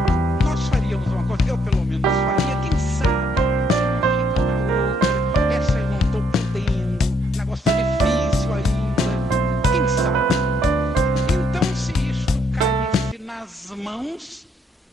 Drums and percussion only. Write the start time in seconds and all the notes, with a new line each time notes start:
0.08 kick
0.41 kick
0.73 kick
1.40 kick
1.73 kick
2.38 snare
2.72 kick
3.05 kick
3.37 kick
3.70 snare
4.36 kick
5.02 snare
5.36 kick
5.69 kick
6.01 kick
6.34 snare
6.68 kick
7.00 kick, closed hi-hat
7.34 closed hi-hat
7.66 snare, closed hi-hat
8.00 kick, closed hi-hat
8.33 kick, closed hi-hat
8.65 kick, closed hi-hat
8.98 snare, closed hi-hat
9.32 closed hi-hat
9.64 kick, closed hi-hat
9.97 closed hi-hat
10.30 snare, closed hi-hat
10.64 kick, closed hi-hat
10.97 kick, closed hi-hat
11.16 snare
11.29 kick, closed hi-hat
11.62 snare, closed hi-hat
11.95 kick, closed hi-hat
12.28 kick, closed hi-hat
12.61 closed hi-hat
12.94 snare, closed hi-hat